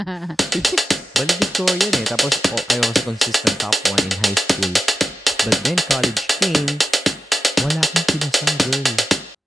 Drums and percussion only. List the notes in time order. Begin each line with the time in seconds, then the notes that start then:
0.39 kick, closed hi-hat
0.52 closed hi-hat
0.65 closed hi-hat
0.78 closed hi-hat
0.90 kick, closed hi-hat
1.16 closed hi-hat
1.29 closed hi-hat
1.42 kick, closed hi-hat
1.55 closed hi-hat
1.68 closed hi-hat
1.81 closed hi-hat
1.93 kick, closed hi-hat
2.06 closed hi-hat
2.19 closed hi-hat
2.32 closed hi-hat
2.44 kick, closed hi-hat
2.57 closed hi-hat
2.70 closed hi-hat
2.83 closed hi-hat
2.96 kick, closed hi-hat
3.21 closed hi-hat
3.34 closed hi-hat
3.47 kick, closed hi-hat
3.60 closed hi-hat
3.73 closed hi-hat
3.85 closed hi-hat
3.98 kick, closed hi-hat
4.11 closed hi-hat
4.24 closed hi-hat
4.37 closed hi-hat
4.49 kick, closed hi-hat
4.63 closed hi-hat
4.75 closed hi-hat
4.88 closed hi-hat
5.01 kick, closed hi-hat
5.27 closed hi-hat
5.39 closed hi-hat
5.52 kick, closed hi-hat
5.65 closed hi-hat
5.78 closed hi-hat
5.91 closed hi-hat
6.04 kick, closed hi-hat
6.17 closed hi-hat
6.29 closed hi-hat
6.42 closed hi-hat
6.55 kick, closed hi-hat
6.68 closed hi-hat
6.80 closed hi-hat
6.93 closed hi-hat
7.06 kick, closed hi-hat
7.32 closed hi-hat
7.45 closed hi-hat
7.57 kick, closed hi-hat
7.70 closed hi-hat
7.83 closed hi-hat
7.96 closed hi-hat
8.09 kick, closed hi-hat
8.21 closed hi-hat
8.34 closed hi-hat
8.47 closed hi-hat
8.60 kick, closed hi-hat
8.73 closed hi-hat
8.85 closed hi-hat
8.98 closed hi-hat
9.11 kick, closed hi-hat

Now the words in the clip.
valedictorian eh. Tapos oh, I was a consistent top one in high school. But then college came, wala akong pinasa, girl.